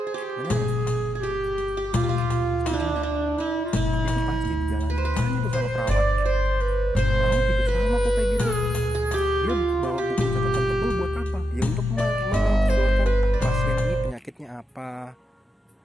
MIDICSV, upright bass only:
0, 0, Header, 1, 2, 480
1, 0, Start_track
1, 0, Tempo, 716846
1, 340, Time_signature, 9, 3, 24, 8
1, 9467, End_track
2, 0, Start_track
2, 0, Title_t, "Upright bass"
2, 0, Program_c, 0, 32
2, 338, Note_on_c, 0, 31, 85
2, 1272, Note_off_c, 0, 31, 0
2, 1294, Note_on_c, 0, 38, 81
2, 2229, Note_off_c, 0, 38, 0
2, 2505, Note_on_c, 0, 31, 85
2, 2954, Note_off_c, 0, 31, 0
2, 2971, Note_on_c, 0, 38, 88
2, 3427, Note_off_c, 0, 38, 0
2, 3462, Note_on_c, 0, 31, 78
2, 3913, Note_off_c, 0, 31, 0
2, 3939, Note_on_c, 0, 31, 104
2, 4631, Note_off_c, 0, 31, 0
2, 4653, Note_on_c, 0, 31, 101
2, 5588, Note_off_c, 0, 31, 0
2, 5615, Note_on_c, 0, 38, 85
2, 6549, Note_off_c, 0, 38, 0
2, 6817, Note_on_c, 0, 31, 93
2, 7271, Note_off_c, 0, 31, 0
2, 7300, Note_on_c, 0, 38, 77
2, 7752, Note_off_c, 0, 38, 0
2, 7767, Note_on_c, 0, 31, 79
2, 8226, Note_off_c, 0, 31, 0
2, 8254, Note_on_c, 0, 31, 107
2, 8950, Note_off_c, 0, 31, 0
2, 8976, Note_on_c, 0, 31, 87
2, 9467, Note_off_c, 0, 31, 0
2, 9467, End_track
0, 0, End_of_file